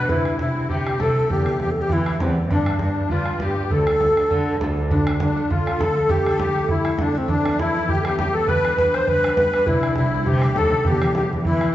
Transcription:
Already playing: harp G3 D4 E4 G4 B4, accordion B4, alto flute B4
0.09 cello C3, harp C3, alto flute E4, accordion E4, bodhran
0.18 bodhran
0.25 bodhran
0.39 cello C3, accordion E4, alto flute E4, bodhran
0.56 cello C3
0.69 cello C3, harp C4 E4 G4, accordion G4, alto flute G4, bodhran
0.87 bodhran
0.98 cello C3, harp C4 E4, accordion A4, alto flute A4, bodhran
1.03 harp G4
1.08 bodhran
1.29 cello E2, harp E3, accordion G4, alto flute G4, bodhran
1.38 bodhran
1.46 bodhran
1.60 cello E2, accordion G4, alto flute G4, bodhran
1.71 alto flute A4
1.76 cello E2, accordion G4
1.82 alto flute G4
1.89 cello E3, harp B3 E4 G4, accordion E4, alto flute E4, bodhran
2.06 bodhran
2.20 cello E2, harp B3 E4 G4, accordion C4, alto flute C4, bodhran
2.28 bodhran
2.50 cello G2, harp G3, accordion D4, alto flute D4, bodhran
2.58 bodhran
2.66 bodhran
2.79 cello G2, alto flute D4, accordion D4, bodhran
2.96 cello G2
3.09 cello G3, harp D4 G4 B4, accordion F4, alto flute F4, bodhran
3.26 bodhran
3.40 cello G2, harp D4 G4 B4, accordion G4, alto flute G4, bodhran
3.70 cello D2, harp D3, alto flute A4, accordion A4, bodhran
3.79 bodhran
3.87 bodhran
4.00 cello D2, bodhran
4.17 cello D2, bodhran
4.30 cello D3, harp D4 F4 A4, bodhran
4.60 cello D2, harp D4 F4 A4, bodhran
4.69 bodhran
4.89 harp D3, accordion D4, alto flute D4, bodhran
4.99 bodhran
5.07 harp A3, bodhran
5.20 harp D3, accordion D4, alto flute D4, bodhran
5.37 harp A3
5.50 harp D3, accordion F4, alto flute F4, bodhran
5.66 harp A3, bodhran
5.79 harp D3, accordion A4, alto flute A4, bodhran
5.89 bodhran
5.95 harp A3
6.09 harp A3, accordion G4, alto flute G4, bodhran
6.18 bodhran
6.26 harp A3, accordion A4, bodhran
6.38 harp A3, accordion G4, alto flute G4, bodhran
6.54 harp A3
6.68 harp A3, accordion E4, alto flute E4, bodhran
6.84 harp A3, bodhran
6.97 harp A3, accordion D4, bodhran
7.02 alto flute D4
7.08 bodhran
7.15 harp A3, accordion C4, alto flute C4
7.28 harp E3, accordion D4, alto flute D4, bodhran
7.38 bodhran
7.46 harp B3, accordion D4, bodhran
7.59 harp E3, alto flute E4, accordion E4, bodhran
7.76 harp B3
7.89 harp E3, accordion G4, alto flute G4, bodhran
8.01 alto flute A4, bodhran
8.05 harp B3, alto flute G4, accordion G4
8.18 harp E3, accordion G4, alto flute G4, bodhran
8.27 bodhran
8.33 harp B3, accordion A4, alto flute A4
8.47 harp G3, accordion B4, alto flute B4, bodhran
8.57 bodhran
8.65 harp D4, bodhran
8.77 harp G3, alto flute B4, accordion B4, bodhran
8.93 harp D4, accordion C5, alto flute C5, bodhran
9.07 harp G3, accordion B4, alto flute B4, bodhran
9.24 harp D4, bodhran
9.36 harp G3, accordion B4, alto flute B4, bodhran
9.45 bodhran
9.54 harp D4, bodhran
9.66 cello C2, harp C3, accordion E4, alto flute E4, bodhran
9.75 bodhran
9.83 harp G3, bodhran
9.95 cello C2, harp C3, accordion E4, alto flute E4, bodhran
10.13 cello C2, harp G3
10.26 cello C3, harp C3, accordion G4, alto flute G4, bodhran
10.42 harp G3, bodhran
10.55 cello D#2, harp C3, accordion A4, alto flute A4, bodhran
10.64 bodhran
10.74 harp G3
10.85 cello E2, harp E3, alto flute G4, accordion G4, bodhran
10.93 bodhran
11.02 harp E3, bodhran
11.15 cello E2, harp E3, accordion G4, alto flute G4, bodhran
11.32 cello E2, harp E3
11.45 cello E3, harp E3, alto flute E4, accordion E4, bodhran
11.61 harp E3, bodhran

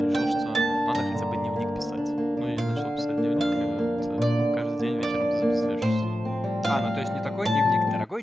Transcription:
Already playing: steel-string acoustic guitar G2 D3 A#3 D4, mandolin F5
0.13 steel-string acoustic guitar D2, mandolin G5
0.35 steel-string acoustic guitar D4
0.55 steel-string acoustic guitar A#3, mandolin A5
0.74 steel-string acoustic guitar D4
0.95 steel-string acoustic guitar G2, mandolin A#5
1.14 steel-string acoustic guitar D3
1.35 steel-string acoustic guitar D4
1.56 steel-string acoustic guitar A#3
1.77 steel-string acoustic guitar D2
1.98 steel-string acoustic guitar D4
2.18 steel-string acoustic guitar A#3
2.37 steel-string acoustic guitar D4
2.57 steel-string acoustic guitar A#2, mandolin F5
2.76 steel-string acoustic guitar D3
2.98 steel-string acoustic guitar D4
3.17 steel-string acoustic guitar A#3
3.36 steel-string acoustic guitar F2
3.41 mandolin F5
3.57 steel-string acoustic guitar D4
3.78 steel-string acoustic guitar A#3
3.98 steel-string acoustic guitar D4
4.18 steel-string acoustic guitar A#2
4.22 mandolin D5
4.39 steel-string acoustic guitar D3
4.59 steel-string acoustic guitar D4
4.79 steel-string acoustic guitar A#3
4.99 steel-string acoustic guitar F2
5.03 mandolin D5
5.21 steel-string acoustic guitar D4
5.42 steel-string acoustic guitar A#3
5.63 steel-string acoustic guitar D4
5.82 steel-string acoustic guitar A2, mandolin C5
6.02 steel-string acoustic guitar F3
6.25 steel-string acoustic guitar C4
6.44 steel-string acoustic guitar G3
6.64 steel-string acoustic guitar A2, mandolin F5
6.84 steel-string acoustic guitar C4
7.04 steel-string acoustic guitar G3
7.25 steel-string acoustic guitar C4
7.45 steel-string acoustic guitar A2, mandolin A5
7.65 steel-string acoustic guitar F3
7.87 steel-string acoustic guitar C4

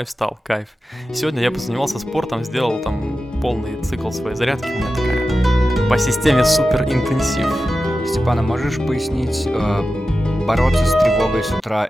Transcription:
0.92 nylon-string guitar B2
1.09 nylon-string guitar B3 D#4 F#4
1.25 nylon-string guitar B3 D#4 F#4
1.41 nylon-string guitar F#3
1.58 nylon-string guitar B3 D#4 F#4
1.74 nylon-string guitar B3 D#4 F#4
1.90 nylon-string guitar G#3
2.06 nylon-string guitar D#4 G#4 A#4
2.22 nylon-string guitar D#4 G#4 A#4
2.37 nylon-string guitar D#3
2.55 nylon-string guitar D#4 G#4 A#4
2.69 nylon-string guitar D#4 G#4 A#4 D#5
2.86 upright bass C#2, nylon-string guitar C#3
3.02 nylon-string guitar C#4 E4 G#4
3.17 nylon-string guitar C#4 E4 G#4
3.33 upright bass C#2, nylon-string guitar G#3
3.50 nylon-string guitar C#4 E4 G#4
3.66 nylon-string guitar C#4 E4 G#4
3.79 nylon-string guitar E3
3.83 upright bass E2
3.98 nylon-string guitar B3 E4 G4
4.15 nylon-string guitar B3 E4 G4
4.30 upright bass E2, nylon-string guitar B2
4.47 nylon-string guitar B3 E4 G4
4.63 nylon-string guitar B3 E4 G4, mandolin E5
4.79 upright bass B1, nylon-string guitar B2, mandolin C#5
4.96 nylon-string guitar B3 D#4 F#4, mandolin B4
5.12 nylon-string guitar B3 D#4 F#4
5.28 upright bass B1, nylon-string guitar F#3, mandolin A#4
5.44 nylon-string guitar B3 D#4 F#4, mandolin B4
5.61 nylon-string guitar B3 D#4 F#4
5.70 mandolin B4
5.76 upright bass G#1, nylon-string guitar G#3, mandolin A#4
5.94 nylon-string guitar D#4 G#4 A#4
6.09 nylon-string guitar D#4 G#4 A#4
6.24 upright bass G#1, nylon-string guitar D#3, mandolin D#5
6.42 nylon-string guitar D#4 G#4 A#4
6.57 nylon-string guitar D#4 G#4 A#4
6.71 upright bass C#2, nylon-string guitar C#3
6.86 nylon-string guitar C#4 E4 G#4
6.90 mandolin B4
7.03 nylon-string guitar C#4 E4 G#4, mandolin C#5
7.19 upright bass C#2, nylon-string guitar G#3, mandolin E5
7.37 nylon-string guitar C#4 E4 G#4
7.43 mandolin D#5
7.51 nylon-string guitar C#4 E4 G#4, mandolin C#5
7.66 upright bass E2, nylon-string guitar E3, mandolin B4
7.84 nylon-string guitar B3 E4 G4
7.99 nylon-string guitar B3 E4 G4
8.14 upright bass E2, nylon-string guitar B2
8.32 nylon-string guitar B3 E4 G4
8.47 nylon-string guitar B3 E4 G4
8.62 upright bass D#2, nylon-string guitar D#3
8.79 nylon-string guitar C#4 D#4 G4
8.94 nylon-string guitar C#4 D#4 G4
9.10 upright bass D#2, nylon-string guitar A#3
9.27 nylon-string guitar C#4 D#4 G4
9.44 nylon-string guitar C#4 D#4 G4
9.60 upright bass G#1, nylon-string guitar G#3
9.77 nylon-string guitar D#4 G#4 B4
9.94 nylon-string guitar D#4 G#4 B4
10.08 upright bass G#1, nylon-string guitar D#3
10.25 nylon-string guitar D#4 G#4 B4
10.40 nylon-string guitar D#4 G#4 B4
10.54 upright bass E1, nylon-string guitar E3, mandolin E5
10.71 nylon-string guitar E4 G#4 B4, mandolin D#5
10.87 nylon-string guitar E4 G#4 B4
11.02 upright bass E1, nylon-string guitar B2, mandolin E5
11.19 nylon-string guitar E4 G#4 B4, mandolin C#5
11.33 nylon-string guitar E4 G#4 B4
11.47 upright bass F#1, nylon-string guitar F#3
11.52 mandolin B4

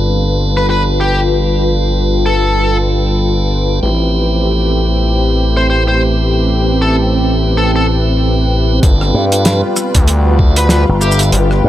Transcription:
Already playing: analog synth bass G1, analog synth pad G3 F4 B4, tonewheel organ D4 F4 A4 B4, ambient pad F4 B4 G5
0.57 lead electric guitar B4
0.70 lead electric guitar B4
1.01 lead electric guitar G4
2.26 lead electric guitar A4
3.83 analog synth bass A1, analog synth pad A3 C4 G4, ambient pad C4, tonewheel organ C4 E4 G4 B4
5.57 lead electric guitar C5
5.70 lead electric guitar C5
5.88 lead electric guitar C5
6.82 lead electric guitar A4
7.57 lead electric guitar A4
7.76 lead electric guitar A4
8.83 analog synth bass G1, analog synth pad G3 F4 B4, tonewheel organ D4 F4 A4 B4, ambient pad F4, kick, closed hi-hat
9.01 cross-stick
9.14 slap bass G2
9.32 tonewheel organ D4 F4 A4 B4, closed hi-hat
9.45 snare, closed hi-hat
9.76 cross-stick, shaker
9.95 analog synth bass D2, kick, closed hi-hat
10.08 closed hi-hat
10.39 tonewheel organ D4 F4 A4 E5, kick
10.56 lead electric guitar B4, closed hi-hat
10.69 lead electric guitar B4, snare, closed hi-hat
10.89 slap bass G1
11.01 tonewheel organ D4 F4 A4 E5, lead electric guitar G4, shaker
11.12 shaker
11.19 closed hi-hat, shaker
11.32 analog synth bass G1, closed hi-hat
11.51 cross-stick
11.64 slap bass G2

